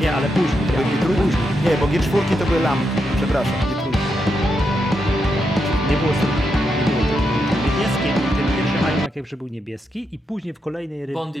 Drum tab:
CC |--------|--------|------x-|x-x-x-x-|
HH |oooooooo|oooooooo|oooooo--|--------|
SD |--o---o-|--o---o-|--o-----|--o---o-|
BD |o--oo--o|o--oo--o|---oo-o-|o--oo--o|

CC |x-x-x-x-|x-x-x-xx|x-x-----|
HH |--------|--------|--------|
SD |--o---o-|--o---o-|--o-o-oo|
BD |o--oo--o|o--oo--o|---oo---|